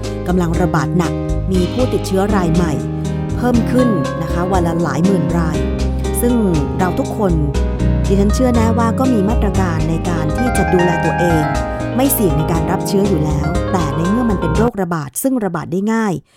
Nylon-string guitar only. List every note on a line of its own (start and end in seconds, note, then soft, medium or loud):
0.00 0.51 G#3 medium
0.00 0.50 D#4 medium
0.05 0.50 G4 soft
0.05 0.50 C5 medium
0.53 1.51 D#3 soft
0.53 1.00 D#4 medium
0.53 1.00 G4 medium
0.53 1.00 C5 medium
1.04 1.38 D#4 medium
1.04 1.38 G4 medium
1.04 1.38 C5 medium
1.54 2.52 G#2 medium
1.54 2.04 G3 medium
1.54 2.04 C4 medium
1.54 2.04 D#4 medium
2.29 3.00 G3 medium
2.29 3.00 C4 medium
2.29 3.01 D#4 medium
2.54 3.52 D#3 medium
3.05 3.50 G3 medium
3.05 3.51 C4 medium
3.05 3.51 D#4 medium
3.55 4.52 C#3 medium
3.55 4.04 F3 medium
3.55 4.04 C4 medium
3.55 4.05 D#4 medium
4.29 5.00 F3 medium
4.29 5.00 C4 medium
4.29 5.01 D#4 medium
4.54 5.52 G#2 medium
5.04 5.50 F3 medium
5.04 5.50 C4 medium
5.04 5.50 D#4 medium
5.53 6.51 C3 medium
5.53 5.86 G#3 medium
5.53 5.86 D#4 medium
5.53 5.87 G4 medium
6.04 6.54 G#3 soft
6.04 6.54 D#4 medium
6.04 6.54 G4 medium
6.54 7.52 C3 medium
6.79 7.53 G#3 medium
6.79 7.53 D#4 medium
6.79 7.53 G4 medium
7.54 8.52 B2 medium
7.54 7.75 F#3 medium
7.54 7.75 G#3 medium
7.54 7.75 D#4 medium
7.79 8.50 F#3 medium
7.79 8.50 G#3 medium
7.79 8.51 D#4 medium
8.54 9.52 F#2 medium
8.54 9.00 F#3 medium
8.54 9.01 G#3 soft
8.54 9.01 D#4 medium
9.04 9.36 F#3 medium
9.04 9.37 G#3 medium
9.04 9.37 D#4 medium
9.55 10.52 G#2 medium
9.55 9.87 G3 medium
9.55 9.87 C4 medium
9.55 9.87 D#4 medium
10.05 10.54 G3 soft
10.05 10.55 C4 medium
10.05 10.55 D#4 medium
10.54 11.52 D#3 medium
10.80 11.26 G3 medium
10.80 11.26 C4 medium
10.80 11.26 D#4 medium
11.30 11.76 G#3 medium
11.30 11.76 C4 medium
11.30 11.76 D#4 medium
11.54 12.52 A#2 medium
11.80 12.51 G#3 medium
11.80 12.51 C4 medium
11.80 12.51 D#4 medium
12.55 13.02 F3 medium
12.55 13.01 G#3 medium
12.55 13.01 C4 medium
12.55 13.01 D#4 medium
13.04 13.51 C#4 medium
13.04 13.51 G4 medium
13.04 13.51 C5 medium
13.54 14.52 G#3 medium
13.54 14.01 D#4 medium
13.54 14.01 G4 medium
13.54 14.01 C5 medium
14.04 14.54 D#4 medium
14.04 14.55 G4 medium
14.04 14.55 C5 medium
14.54 14.68 D#3 medium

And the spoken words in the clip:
กำลังระบาดหนักมีผู้ติดเชื้อรายใหม่เพิ่มขึ้นนะคะวันละหลายหมื่นรายซึ่งเราทุกคนดิฉันเชื่อแน่ว่าก็มีมาตรการในการที่จะดูแลตัวเองไม่เสี่ยงในการรับเชื้ออยู่แล้ว แต่ในเมื่อมันเป็นโรคระบาดซึ่งระบาดได้ง่าย